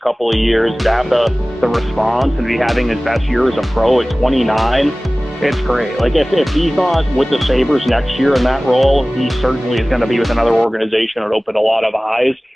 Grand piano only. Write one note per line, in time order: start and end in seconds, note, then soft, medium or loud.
0.32 0.65 D3 medium
0.32 0.65 F#3 medium
0.32 0.65 A3 medium
0.32 0.65 D4 medium
0.67 0.77 D3 medium
0.67 0.77 F#3 medium
0.67 0.77 A3 medium
0.67 0.78 F#4 medium
1.03 1.12 D3 medium
1.03 1.13 F#3 medium
1.03 1.13 A3 medium
1.03 1.13 E4 medium
1.38 1.53 D3 medium
1.38 1.54 F#3 medium
1.38 1.54 A3 medium
1.38 1.54 D4 medium
1.62 1.83 D3 medium
1.62 1.83 F#3 medium
1.62 1.83 A3 medium
1.62 1.83 D4 medium
1.85 2.01 D3 medium
1.85 2.01 F#3 medium
1.85 2.01 A3 medium
1.85 2.01 E4 medium
2.21 2.54 D3 medium
2.21 2.54 F#3 medium
2.21 2.54 A3 medium
2.21 2.54 D4 medium
2.56 2.66 D3 medium
2.56 2.66 F#3 medium
2.56 2.66 A3 medium
2.56 2.67 F#4 medium
2.92 3.01 D3 medium
2.92 3.02 F#3 medium
2.92 3.02 A3 medium
2.92 3.02 E4 medium
3.27 3.42 D3 medium
3.27 3.43 F#3 medium
3.27 3.43 A3 medium
3.27 3.43 D4 medium
3.51 3.72 D3 medium
3.51 3.72 F#3 medium
3.51 3.72 A3 medium
3.51 3.73 D4 medium
3.75 3.90 D3 medium
3.75 3.90 F#3 medium
3.75 3.90 A3 medium
3.75 3.90 E4 medium
4.10 4.43 D3 medium
4.10 4.43 F#3 medium
4.10 4.43 A3 medium
4.10 4.43 D4 medium
4.45 4.55 D3 medium
4.45 4.55 F#3 medium
4.45 4.55 A3 medium
4.45 4.56 F#4 medium
4.81 4.90 D3 medium
4.81 4.91 F#3 medium
4.81 4.91 A3 medium
4.81 4.91 E4 medium
5.16 5.31 D3 medium
5.16 5.32 F#3 medium
5.16 5.32 A3 medium
5.16 5.32 D4 medium
5.40 5.61 D3 medium
5.40 5.61 F#3 medium
5.40 5.61 A3 medium
5.40 5.61 D4 medium
5.63 5.79 D3 medium
5.63 5.79 F#3 medium
5.63 5.79 A3 medium
5.63 5.79 E4 loud
5.99 6.32 D3 medium
5.99 6.32 F#3 medium
5.99 6.32 A3 medium
5.99 6.32 D4 medium
6.34 6.44 D3 medium
6.34 6.44 F#3 medium
6.34 6.44 A3 medium
6.34 6.45 F#4 medium
6.70 6.79 D3 medium
6.70 6.80 F#3 medium
6.70 6.80 A3 medium
6.70 6.80 E4 medium
7.05 7.20 D3 medium
7.05 7.21 F#3 medium
7.05 7.21 A3 medium
7.05 7.21 D4 medium
7.29 7.50 D3 medium
7.29 7.50 F#3 medium
7.29 7.50 A3 medium
7.29 7.51 D4 medium
7.53 7.68 D3 medium
7.53 7.68 F#3 medium
7.53 7.68 A3 medium
7.53 7.68 E4 medium
7.88 8.21 D3 medium
7.88 8.21 F#3 medium
7.88 8.21 B3 medium
7.88 8.21 D4 medium
8.23 8.33 D3 medium
8.23 8.33 F#3 medium
8.23 8.33 B3 medium
8.23 8.34 F#4 medium
8.59 8.68 D3 medium
8.59 8.69 F#3 medium
8.59 8.69 B3 medium
8.59 8.69 E4 medium
8.94 9.09 D3 medium
8.94 9.10 F#3 medium
8.94 9.10 B3 medium
8.94 9.10 D4 medium
9.18 9.39 D3 medium
9.18 9.39 F#3 medium
9.18 9.39 B3 medium
9.18 9.39 D4 medium
9.41 9.57 D3 medium
9.41 9.57 F#3 medium
9.41 9.57 B3 medium
9.41 9.57 E4 medium
9.77 10.10 D3 medium
9.77 10.10 F#3 medium
9.77 10.10 B3 medium
9.77 10.10 D4 medium
10.12 10.22 D3 medium
10.12 10.22 F#3 medium
10.12 10.22 B3 medium
10.12 10.22 F#4 medium
10.48 10.57 D3 medium
10.48 10.58 F#3 medium
10.48 10.58 B3 medium
10.48 10.58 E4 medium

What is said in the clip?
couple of years, and to have the the response and be having his best year as a pro at 29, it's great. Like if if he's not with the Sabres next year in that role, he certainly is going to be with another organization and open a lot of eyes.